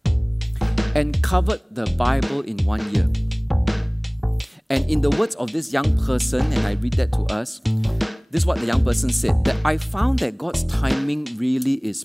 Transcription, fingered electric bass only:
\new Staff \with { instrumentName = "Fingered electric bass" } { \clef bass \time 4/4 \key a \minor \tempo 4 = 83 a,,8. a,,4 c,16 r8 e,,16 a,,16 r4 | a,,8. a,,4 a,,16 r8 e,,16 a,,16 r4 | a,,8. a,,4 a,,16 r8 a,16 a,,16 r4 | a,,8. a,,4 c,16 r8 e,,16 a,,16 r4 | }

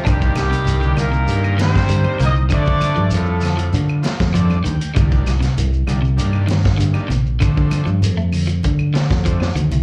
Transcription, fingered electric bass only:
\new Staff \with { instrumentName = "Fingered electric bass" } { \clef bass \time 4/4 \key c \dorian \tempo 4 = 98 c,8 c,16 r16 c,8 c,8 g,4 g,16 r16 c,8 | r16 d8 g,16 f,4 d8 r16 f,8. d,16 r16 | c,8 c,16 r16 c,8 c,8 g,4 g,16 r16 bes,,8 | r16 d8 g,16 f,4 d8 r16 f,8. d,16 c,16 | }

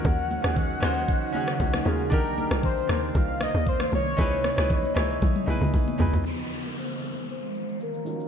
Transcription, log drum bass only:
\new Staff \with { instrumentName = "Log drum bass" } { \clef bass \time 4/4 \key ees \major \tempo 4 = 116 ees,8. ees,8. ees,8 r4 des,8 ees,8 | c,8. c,8. ees,8 c,8. ees,8. c,8 | des,8. des,8. des,8 ces,16 r16 c,16 des,16 ces,16 r16 des,16 des,16 | r1 | }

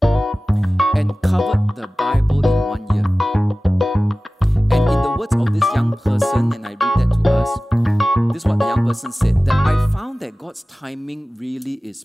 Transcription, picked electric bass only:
\new Staff \with { instrumentName = "Picked electric bass" } { \clef bass \time 4/4 \key gis \dorian \tempo 4 = 100 gis,,16 r8 gis,16 fis,16 r16 gis,16 r16 fis,16 r16 gis,16 r8. gis,,16 g,,16 | gis,,16 r8 gis,16 fis,16 r16 gis,16 r16 fis,16 r16 gis,16 r8 gis,,16 gis,,16 a,,16 | ais,,16 r8 ais,16 gis,16 r16 ais,16 r16 gis,16 r16 ais,16 r8. ais,,16 a,,16 | ais,,16 r8 ais,16 gis,16 r16 ais,16 r16 gis,16 r16 ais,16 r8 ais,,16 fis,,16 g,,16 |
gis,,8 r2. r8 | }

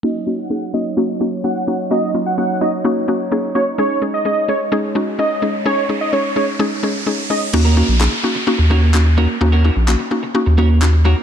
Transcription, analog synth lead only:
\new Staff \with { instrumentName = "Analog synth lead" } { \time 4/4 \key ees \minor \tempo 4 = 128 ees''8 r16 ges''16 ges''8 ees''16 r4 r16 ges''8. r16 | ees''8 r16 ges''16 ges''8 ees''16 r4. r16 des''16 r16 | des''8 r16 ees''16 ees''8 des''16 r4 r16 ees''8. r16 | des''8 r16 ees''16 des''8 des''16 r4. r16 ees''16 r16 |
r1 | r1 | }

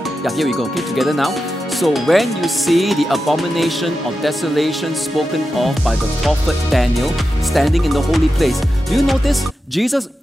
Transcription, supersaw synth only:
\new Staff \with { instrumentName = "Supersaw synth" } { \time 4/4 \key ees \minor \tempo 4 = 126 <des' ges' bes'>8 <des' ges' bes'>8 r16 <des' ges' bes'>8. <des' ges' bes'>16 r16 <des' ges' bes'>8. <des' ges' bes'>8. | <des' ees' aes'>8 <des' ees' aes'>8 r16 <des' ees' aes'>8. <des' ees' aes'>8 <des' ees' aes'>8 r16 <des' ees' aes'>8. | <des' ees' aes'>8 <des' ees' aes'>8 <des' ees' aes'>8 <des' ees' aes'>8 <des' ees' aes'>8 <des' ees' aes'>8 <des' ees' aes'>8 <des' ees' aes'>8 | <ges' bes'>8 <ees' ges' bes'>8 r16 <ees' ges' bes'>8. <ees' ges' bes'>16 r16 <ees' ges' bes'>8. <ees' ges' bes'>8. |
<des' ges' bes'>8 <des' ges' bes'>8 r16 <des' ges' bes'>8. <des' ges'>16 r16 <des' ges' bes'>8. <des' ges' bes'>8. | }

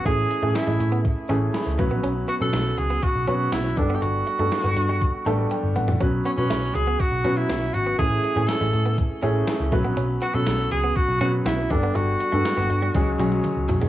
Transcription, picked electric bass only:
\new Staff \with { instrumentName = "Picked electric bass" } { \clef bass \time 4/4 \key b \dorian \tempo 4 = 121 a,,8 r16 a,16 r16 a,,16 a,8. r16 a,,8 r16 cis,16 b,,16 ais,,16 | b,,8 r16 b,16 b,,8 cis,8 r16 b,,16 b,8 b,,8 g,,8 | g,,8 r16 g,16 r16 g,,16 g,8. r16 a,,8 r16 g,,16 a,,16 ais,,16 | b,,8 r16 b,16 b,,8 cis,8 r16 b,,16 b,8 b,,8 gis,,8 |
a,,8 r16 a,16 r16 a,,16 a,8. r16 a,,8 r16 cis,16 b,,16 ais,,16 | b,,8 r16 b,16 b,,8 cis,8 r16 b,,16 b,8 b,,8 g,,8 | g,,8 r16 g,16 r16 g,,16 g,8 cis,8 b,,8 r16 cis,16 b,,16 bis,,16 | }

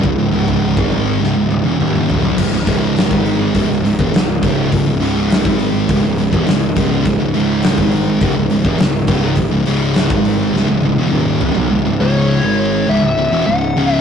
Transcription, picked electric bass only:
\new Staff \with { instrumentName = "Picked electric bass" } { \clef bass \time 4/4 \key cis \minor \tempo 4 = 103 cis,,16 cis,,16 cis,,8. gis,,8. cis,,16 cis,,16 cis,,16 e,,16 dis,,8 e,,16 b,,16 | cis,,16 cis,,16 cis,,8. gis,,8. cis,,16 cis,,16 cis,,16 e,,16 cis,,8 cis,,8 | cis,,16 cis,,16 cis,,8. gis,,8. cis,,16 cis,,16 cis,,16 e,,16 cis,,8 cis,,8 | cis,,16 cis,,16 cis,,8. gis,,8. cis,,16 cis,,16 cis,,16 e,,16 cis,,8 cis,,8 |
cis,,16 cis,,16 cis,,8. gis,,8. cis,,16 cis,,16 cis,,16 e,,16 dis,,8 e,,16 b,,16 | cis,,16 cis,,16 cis,,8. gis,,8. cis,,16 cis,,16 cis,,16 e,,16 cis,,8 cis,,8 | }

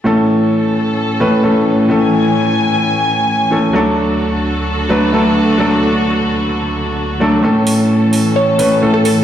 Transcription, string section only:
\new Staff \with { instrumentName = "String section" } { \time 4/4 \key a \major \tempo 4 = 130 << { a'1 | gis''1 | a'1~ | a'1 |
a'1 | } \\ { <a, e cis'>1~ | <a, e cis'>1 | <d, d fis'>1~ | <d, d fis'>1 |
<a, e cis'>1 | } >> }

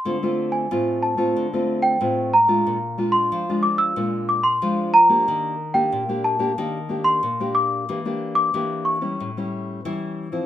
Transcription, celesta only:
\new Staff \with { instrumentName = "Celesta" } { \time 4/4 \key d \minor \tempo 4 = 92 c'''8. gis''8. a''4~ a''16 g''8. bes''8~ | bes''8. c'''8. d'''16 e'''8. d'''16 c'''8. bes''8~ | bes''8. g''8. a''4~ a''16 c'''8. d'''8~ | d'''8. d'''8. cis'''2 r8 | }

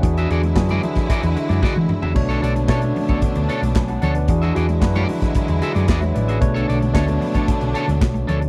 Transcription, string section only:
\new Staff \with { instrumentName = "String section" } { \clef bass \time 4/4 \key b \dorian \tempo 4 = 113 <d fis gis e'>1 | <d a b d'>1 | <d fis gis e'>1 | <d a b d'>1 | }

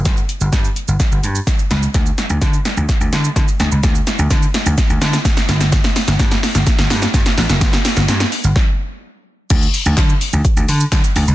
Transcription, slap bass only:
\new Staff \with { instrumentName = "Slap bass" } { \clef bass \time 4/4 \key g \lydian \tempo 4 = 127 g,,8 r16 g,,16 g,8 r16 g,,16 r16 g,,16 g,8 r8 cis,8 | d,8 r16 d,16 d8 r16 d,16 r16 d,16 d8 d16 r16 d,16 cis,16 | d,8 r16 d,16 d8 r16 d,16 r16 d,16 d8 r8 g,,8~ | g,,8 r16 g,,16 g,8 r16 g,,16 r16 g,,16 g,8 g,16 r16 a,,16 fis,,16 |
g,,8 r16 g,,16 g,8 r16 g,,16 r2 | d,8 r16 d,16 d8 r16 d,16 r16 d,16 d8 d16 r16 d,16 cis,16 | }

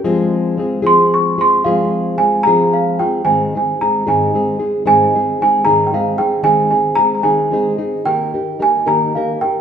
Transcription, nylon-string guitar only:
\new Staff \with { instrumentName = "Nylon-string guitar" } { \time 6/8 \key f \minor \tempo 4. = 75 <f aes c' f' aes'>4 <aes c' f' aes'>8 <f aes c' f' aes'>4 <c' f' aes'>8 | <f aes c' f' aes'>4 <aes c' f' aes'>8 <f aes c' f' aes'>4 <c' f' aes'>8 | \key aes \major <aes, ees aes c' ees' aes'>8 <aes c' ees' aes'>8 <aes c' ees' aes'>8 <aes, ees aes c' ees' aes'>8 <aes c' ees' aes'>8 <aes c' ees' aes'>8 | <aes, ees aes c' ees' aes'>8 <aes c' ees' aes'>8 <aes c' ees' aes'>8 <aes, ees aes c' ees' aes'>8 <aes c' ees' aes'>8 <aes c' ees' aes'>8 |
<ees aes c' ees' aes'>8 <c' ees' aes'>8 <aes c' ees' aes'>8 <ees aes c' ees' aes'>8 <aes c' ees' aes'>8 <c' ees' aes'>8 | <ees bes ees' g' bes'>8 <ees' g' bes'>8 <bes ees' g' bes'>8 <ees bes ees' g' bes'>8 <bes ees' g' bes'>8 <ees' g' bes'>8 | }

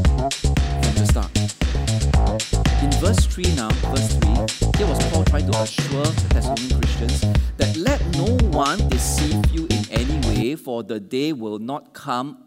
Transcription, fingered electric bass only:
\new Staff \with { instrumentName = "Fingered electric bass" } { \clef bass \time 4/4 \key cis \minor \tempo 4 = 115 cis,16 cis16 r16 cis,16 cis,8 r16 gis,16 r8 gis,16 r8 cis,16 a,16 cis,16 | a,,16 a,16 r16 a,,16 a,,8 r16 fis,16 r8 e,16 r8 a,,16 a,16 cis,16 | a,,16 a,16 r16 a,,16 a,,8 r16 fis,16 fis,8 a,16 r4 r16 | cis,16 cis16 r16 cis,16 r8. gis,16 r8 gis,16 r8 cis,16 cis16 fis,16 |
cis,16 cis16 r16 cis,16 r8. gis,16 r8 gis,16 r8 cis,16 fis,,16 b,16 | }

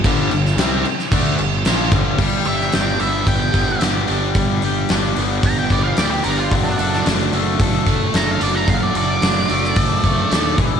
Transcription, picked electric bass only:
\new Staff \with { instrumentName = "Picked electric bass" } { \clef bass \time 4/4 \key c \major \tempo 4 = 111 g,,8 g,,8 c,8 r8 d,8 g,,8 bes,,8 g,,8 | \key g \major g,,8 g,,8 g,,8 g,,8 g,,8 g,,8 g,,8 g,,8 | g,,8 g,,8 g,,8 g,,8 g,,8 g,,8 d,8 g,,8 | fis,,8 fis,,8 fis,,8 fis,,8 fis,,8 fis,,8 fis,,8 fis,,8 |
fis,,8 fis,,8 fis,,8 fis,,8 fis,,8 fis,,8 ees,8 e,,8 | }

